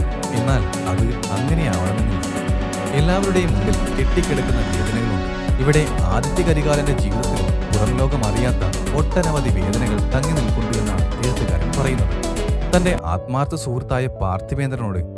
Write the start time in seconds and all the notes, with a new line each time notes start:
Already playing: F#2 C#3 F#3 A3 C#4 F#4, riser
0.11 A3
0.23 F#3 C#4 F#4 A4, open hi-hat, mid tom, shaker
0.36 C#4, shaker
0.48 F#3 C#4 F#4, kick, mid tom, shaker
0.61 F#3
0.73 C#4, open hi-hat, mid tom, shaker
0.86 F#3, shaker
0.98 C#4, kick, mid tom, shaker
1.11 A3
1.23 F#3 C#4 F#4 A4, open hi-hat, mid tom, shaker
1.36 C#4, shaker
1.48 G#2 D3 F#3 B3 C#4 F#4, kick, mid tom, shaker
1.61 F#3, mid tom
1.73 C#4, open hi-hat, mid tom, shaker
1.86 F#3, mid tom, shaker
1.98 F#3 C#4 F#4, kick, mid tom, shaker
2.11 F#3, mid tom
2.23 C#4, open hi-hat, mid tom, shaker
2.36 F#3, mid tom, shaker
2.48 F#3 C#4 F#4, kick, mid tom, shaker
2.61 F#3, mid tom
2.73 C#4, open hi-hat, mid tom, shaker
2.86 F#3, mid tom, shaker
2.98 F#3 C#4 F#4, kick, mid tom, shaker
3.11 F#3, mid tom
3.23 C#4, open hi-hat, mid tom, shaker
3.36 F#3, mid tom, shaker
3.48 E3 F#3 C#4 F#4, kick, mid tom, shaker
3.55 mid tom
3.61 F#3, mid tom
3.67 mid tom
3.73 F#3 C#4 F#4, open hi-hat, mid tom, shaker
3.80 mid tom
3.86 F#3, mid tom, shaker
3.92 mid tom
3.98 F#3 C#4 F#4, kick, mid tom, shaker
4.05 mid tom
4.11 F#3, mid tom
4.17 mid tom
4.23 F#3 C#4 F#4, open hi-hat, mid tom, shaker
4.30 mid tom
4.36 F#3, mid tom, shaker
4.42 mid tom
4.48 F#3 C#4 F#4, kick, mid tom, shaker
4.55 mid tom
4.61 F#3, mid tom
4.67 mid tom
4.73 F#3 C#4 F#4, open hi-hat, mid tom, shaker
4.80 mid tom
4.86 F#3, mid tom, shaker
4.92 mid tom
4.98 F#3 C#4 F#4
5.23 F#3 C#4 F#4
5.48 F#2 F#3 C#4 F#4, kick, impact, shaker
5.61 F#1 F#3
5.73 F#1 C#4, open hi-hat, shaker
5.86 F#1 F#3, shaker
5.98 C#4, kick, shaker
6.11 F#1 A3
6.23 F#1 F#3 C#4 F#4 A4, open hi-hat, shaker
6.36 F#1 C#4, shaker
6.48 C#4, kick, shaker
6.61 F#1 F#3
6.73 F#1 F#3, open hi-hat, shaker
6.86 F#1 F#3, shaker
6.98 C#4, kick, shaker
7.11 F#1 A4
7.23 F#1 A4, open hi-hat, shaker
7.36 E1 C#4, shaker
7.48 F#3 C#4 F#4, kick, shaker
7.61 G#1 F#3
7.73 G#1 C#4, open hi-hat, shaker
7.86 G#1 F#3, shaker
7.98 C#4, kick, shaker
8.11 F#1 A3
8.23 F#1 F#3 C#4 F#4 A4, open hi-hat, shaker
8.36 F#1 C#4, shaker
8.48 C#4, kick, shaker
8.61 F#1 F#3
8.73 F#1 F#3, open hi-hat, shaker
8.86 F#1 F#3, shaker
8.98 C#4, kick, shaker
9.11 F#1 A4
9.23 F#1 A4, open hi-hat, shaker
9.36 F#1 C#4, shaker
9.48 G#3 D4 G#4, kick, shaker
9.61 G#1 G#3
9.73 G#1 D4, open hi-hat, shaker
9.86 G#1 G#3, shaker
9.98 D4, kick, shaker
10.11 G#1 B3
10.23 G#1 G#3 D4 G#4 B4, open hi-hat, shaker
10.36 G#1 D4, shaker
10.48 D4, kick, shaker
10.61 G#1 G#3
10.73 G#1 G#3, open hi-hat, shaker
10.86 G#1 G#3, shaker
10.98 D4, kick, shaker
11.11 G#1 B4
11.23 G#1 B4, open hi-hat, shaker
11.36 F#1 D4, shaker
11.48 E3 B3 E4, kick, shaker
11.61 E1 E3
11.73 F#1 G#3, open hi-hat, shaker
11.86 F#1 E3, shaker
11.98 G#3, kick, shaker
12.11 E1 F#3
12.23 E1 E3 B3 E4, open hi-hat, shaker
12.36 E1 G#3, shaker
12.48 G#3, kick, shaker
12.61 E1 E3
12.73 E1 F#3, open hi-hat, shaker
12.86 E1 E3 B3 E4, shaker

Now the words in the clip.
എന്നാൽ അത് അങ്ങനെയാവണമെന്നില്ല. എല്ലാവരുടെയും ഉള്ളിൽ കെട്ടിക്കിടക്കുന്ന വേദനകളുണ്ട്. ഇവിടെ ആദിത്യ കരികാലന്റെ ജീവിതത്തിലും പുറം ലോകം അറിയാത്ത ഒട്ടനവധി വേദനകൾ തങ്ങി നിൽപ്പുണ്ട് എന്നാണ് എഴുത്തുകാരൻ പറയുന്നത്. തന്റെ ആത്മാർത്ഥ സുഹൃത്തായ പാർത്ഥിവേന്ദ്രനോട്